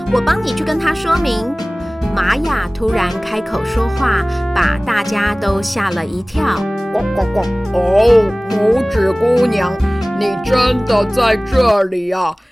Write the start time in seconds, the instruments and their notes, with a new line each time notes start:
Already playing: nylon-string guitar D3
0.06 upright bass A1, nylon-string guitar G3 C4 F4, kick, closed hi-hat
0.10 flugelhorn A#4
0.28 upright bass A1, nylon-string guitar A2, kick, closed hi-hat
0.33 flugelhorn A4
0.50 nylon-string guitar G3 C4 F4, cross-stick, closed hi-hat
0.71 closed hi-hat
0.76 flugelhorn G4
0.93 kick, closed hi-hat
1.15 upright bass G1, nylon-string guitar G2 F3 A#3 D4, kick, cross-stick, closed hi-hat
1.19 flugelhorn F4
1.37 flugelhorn E4, closed hi-hat
1.58 nylon-string guitar F3 A#3 D4, cross-stick, closed hi-hat
1.80 upright bass D2, kick, closed hi-hat
2.01 upright bass F#1, nylon-string guitar F#3 A#3 E4 G#4, kick, closed hi-hat
2.23 closed hi-hat
2.44 nylon-string guitar A#3 E4 G#4, cross-stick, closed hi-hat
2.66 kick, closed hi-hat
2.88 upright bass F1, nylon-string guitar F3 A3 E4 G4, kick, closed hi-hat
2.92 flugelhorn F4
3.10 nylon-string guitar A3 E4 G4, flugelhorn E4, cross-stick, closed hi-hat
3.31 closed hi-hat
3.52 upright bass C2, nylon-string guitar A3 E4 G4, flugelhorn A4, kick, closed hi-hat
3.74 upright bass C2, nylon-string guitar C3, kick, closed hi-hat
3.79 flugelhorn G4
3.96 nylon-string guitar A3 G4, cross-stick, closed hi-hat
4.18 flugelhorn F4, closed hi-hat
4.39 kick, closed hi-hat
4.61 upright bass A#1, nylon-string guitar A#2 F#3 G#3 D4, flugelhorn D4, kick, cross-stick, closed hi-hat
4.78 flugelhorn D4
4.83 flugelhorn C#4, closed hi-hat
5.04 nylon-string guitar F#3 G#3, cross-stick, closed hi-hat
5.26 upright bass F#2, kick, closed hi-hat
5.48 upright bass F#2, nylon-string guitar A#2, kick, closed hi-hat
5.69 closed hi-hat
5.91 nylon-string guitar F#3 G#3 D4, cross-stick, closed hi-hat
6.12 kick, closed hi-hat
6.34 upright bass D#2, nylon-string guitar D#3 G3 D4 F4, flugelhorn A4, kick, closed hi-hat
6.56 nylon-string guitar G3 D4 F4, flugelhorn G4, tine electric piano D5, cross-stick, closed hi-hat
6.77 closed hi-hat
6.99 upright bass A#1, nylon-string guitar G3 D4 F4, flugelhorn C5, kick, closed hi-hat
7.20 upright bass A#1, nylon-string guitar A#2, flugelhorn A#4, kick, closed hi-hat
7.42 nylon-string guitar G3 D4 F4, cross-stick, closed hi-hat
7.65 flugelhorn G4, closed hi-hat
7.86 kick, closed hi-hat
8.07 upright bass A1, nylon-string guitar A2 G3 C#4 E4, flugelhorn A4, kick, cross-stick, closed hi-hat
8.29 flugelhorn G4, closed hi-hat
8.50 nylon-string guitar G3 C#4 E4, cross-stick, closed hi-hat
8.72 upright bass E2, flugelhorn C#5, kick, closed hi-hat
8.94 upright bass E2, nylon-string guitar E3, flugelhorn A4, kick, closed hi-hat
9.15 closed hi-hat
9.36 nylon-string guitar G3 C#4 E4, flugelhorn G4, cross-stick, closed hi-hat
9.58 kick, closed hi-hat
9.79 upright bass D2, nylon-string guitar D3 G3 C4 F4, flugelhorn G4, kick, closed hi-hat
10.01 nylon-string guitar G3 C4 F4, flugelhorn F4, cross-stick, closed hi-hat
10.23 tine electric piano G5, closed hi-hat
10.44 upright bass A1, nylon-string guitar G3 C4 F4, flugelhorn A#4, kick, closed hi-hat
10.66 upright bass A1, nylon-string guitar A2, flugelhorn A4, kick, closed hi-hat
10.88 nylon-string guitar G3 C4 F4, cross-stick, closed hi-hat
11.09 flugelhorn G4, closed hi-hat
11.31 kick, closed hi-hat
11.52 upright bass D2, nylon-string guitar D3 G3 C4 F4, flugelhorn F4, kick, cross-stick, closed hi-hat